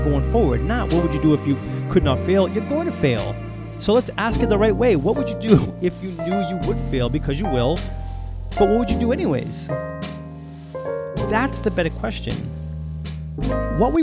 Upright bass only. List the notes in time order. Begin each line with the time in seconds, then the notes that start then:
Already playing: C2
1.27 G2
1.64 C3
2.02 F2
3.18 A1
4.32 A#1
6.60 F1
8.90 D#2
11.17 A#1
12.29 D#2
13.41 G#1